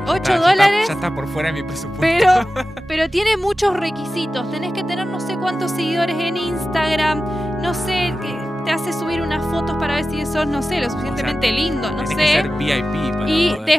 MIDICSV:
0, 0, Header, 1, 2, 480
1, 0, Start_track
1, 0, Key_signature, 4, "minor"
1, 0, Tempo, 927357
1, 444, Time_signature, 3, 2, 24, 8
1, 2365, Tempo, 899550
1, 7164, End_track
2, 0, Start_track
2, 0, Title_t, "Pipe organ"
2, 0, Program_c, 0, 19
2, 0, Note_on_c, 0, 32, 59
2, 0, Note_on_c, 0, 44, 59
2, 0, Note_on_c, 0, 63, 46
2, 0, Note_on_c, 0, 66, 48
2, 0, Note_on_c, 0, 72, 89
2, 165, Note_off_c, 0, 32, 0
2, 166, Note_off_c, 0, 44, 0
2, 197, Note_on_c, 0, 56, 61
2, 404, Note_off_c, 0, 56, 0
2, 428, Note_off_c, 0, 63, 0
2, 428, Note_off_c, 0, 72, 0
2, 429, Note_off_c, 0, 66, 0
2, 448, Note_on_c, 0, 61, 47
2, 449, Note_on_c, 0, 73, 81
2, 450, Note_on_c, 0, 37, 58
2, 452, Note_on_c, 0, 49, 57
2, 452, Note_on_c, 0, 64, 49
2, 915, Note_off_c, 0, 61, 0
2, 917, Note_off_c, 0, 37, 0
2, 918, Note_off_c, 0, 49, 0
2, 918, Note_off_c, 0, 64, 0
2, 926, Note_on_c, 0, 32, 60
2, 926, Note_on_c, 0, 44, 57
2, 1392, Note_off_c, 0, 73, 0
2, 1394, Note_off_c, 0, 32, 0
2, 1395, Note_off_c, 0, 44, 0
2, 1411, Note_on_c, 0, 37, 53
2, 1413, Note_on_c, 0, 25, 54
2, 1878, Note_off_c, 0, 37, 0
2, 1879, Note_off_c, 0, 25, 0
2, 1896, Note_on_c, 0, 68, 85
2, 1897, Note_on_c, 0, 61, 53
2, 1899, Note_on_c, 0, 64, 44
2, 1901, Note_on_c, 0, 49, 61
2, 1901, Note_on_c, 0, 56, 46
2, 2096, Note_off_c, 0, 68, 0
2, 2131, Note_on_c, 0, 69, 84
2, 2592, Note_off_c, 0, 69, 0
2, 2618, Note_on_c, 0, 71, 86
2, 2818, Note_off_c, 0, 71, 0
2, 2829, Note_off_c, 0, 61, 0
2, 2830, Note_off_c, 0, 64, 0
2, 2831, Note_off_c, 0, 49, 0
2, 2831, Note_off_c, 0, 56, 0
2, 2854, Note_on_c, 0, 61, 45
2, 2856, Note_on_c, 0, 49, 59
2, 2857, Note_on_c, 0, 57, 48
2, 2857, Note_on_c, 0, 66, 46
2, 2857, Note_on_c, 0, 73, 90
2, 3320, Note_off_c, 0, 61, 0
2, 3321, Note_off_c, 0, 49, 0
2, 3321, Note_off_c, 0, 57, 0
2, 3321, Note_off_c, 0, 66, 0
2, 3321, Note_off_c, 0, 73, 0
2, 3334, Note_on_c, 0, 63, 47
2, 3335, Note_on_c, 0, 68, 87
2, 3337, Note_on_c, 0, 36, 64
2, 3338, Note_on_c, 0, 48, 52
2, 3338, Note_on_c, 0, 56, 52
2, 3338, Note_on_c, 0, 66, 52
2, 3538, Note_off_c, 0, 68, 0
2, 3581, Note_on_c, 0, 68, 82
2, 4042, Note_off_c, 0, 68, 0
2, 4061, Note_on_c, 0, 69, 82
2, 4260, Note_off_c, 0, 69, 0
2, 4271, Note_off_c, 0, 63, 0
2, 4272, Note_off_c, 0, 36, 0
2, 4273, Note_off_c, 0, 48, 0
2, 4273, Note_off_c, 0, 56, 0
2, 4273, Note_off_c, 0, 66, 0
2, 4295, Note_on_c, 0, 56, 49
2, 4298, Note_on_c, 0, 73, 86
2, 4299, Note_on_c, 0, 49, 56
2, 4299, Note_on_c, 0, 64, 50
2, 4299, Note_on_c, 0, 68, 43
2, 4754, Note_off_c, 0, 56, 0
2, 4754, Note_off_c, 0, 64, 0
2, 4756, Note_off_c, 0, 49, 0
2, 4756, Note_off_c, 0, 68, 0
2, 4756, Note_off_c, 0, 73, 0
2, 4765, Note_on_c, 0, 64, 51
2, 4767, Note_on_c, 0, 68, 54
2, 4767, Note_on_c, 0, 71, 93
2, 4768, Note_on_c, 0, 28, 65
2, 4768, Note_on_c, 0, 40, 63
2, 4768, Note_on_c, 0, 56, 52
2, 5228, Note_off_c, 0, 68, 0
2, 5228, Note_off_c, 0, 71, 0
2, 5239, Note_on_c, 0, 68, 84
2, 5711, Note_off_c, 0, 64, 0
2, 5713, Note_off_c, 0, 28, 0
2, 5713, Note_off_c, 0, 40, 0
2, 5713, Note_off_c, 0, 56, 0
2, 5717, Note_off_c, 0, 68, 0
2, 5732, Note_on_c, 0, 61, 54
2, 5732, Note_on_c, 0, 66, 51
2, 5732, Note_on_c, 0, 73, 94
2, 5733, Note_on_c, 0, 30, 66
2, 5733, Note_on_c, 0, 57, 50
2, 5734, Note_on_c, 0, 42, 65
2, 6200, Note_off_c, 0, 61, 0
2, 6200, Note_off_c, 0, 66, 0
2, 6200, Note_off_c, 0, 73, 0
2, 6201, Note_off_c, 0, 30, 0
2, 6201, Note_off_c, 0, 42, 0
2, 6201, Note_off_c, 0, 57, 0
2, 6210, Note_on_c, 0, 60, 59
2, 6211, Note_on_c, 0, 44, 73
2, 6211, Note_on_c, 0, 72, 95
2, 6212, Note_on_c, 0, 66, 57
2, 6214, Note_on_c, 0, 32, 64
2, 6216, Note_on_c, 0, 56, 55
2, 6453, Note_off_c, 0, 72, 0
2, 6498, Note_on_c, 0, 73, 83
2, 6538, Note_off_c, 0, 73, 0
2, 6545, Note_on_c, 0, 72, 89
2, 6585, Note_off_c, 0, 72, 0
2, 6597, Note_on_c, 0, 69, 86
2, 6636, Note_off_c, 0, 69, 0
2, 6648, Note_on_c, 0, 72, 82
2, 6685, Note_off_c, 0, 72, 0
2, 6692, Note_on_c, 0, 75, 97
2, 7138, Note_off_c, 0, 60, 0
2, 7139, Note_off_c, 0, 44, 0
2, 7139, Note_off_c, 0, 66, 0
2, 7140, Note_off_c, 0, 32, 0
2, 7141, Note_off_c, 0, 56, 0
2, 7150, Note_off_c, 0, 75, 0
2, 7164, End_track
0, 0, End_of_file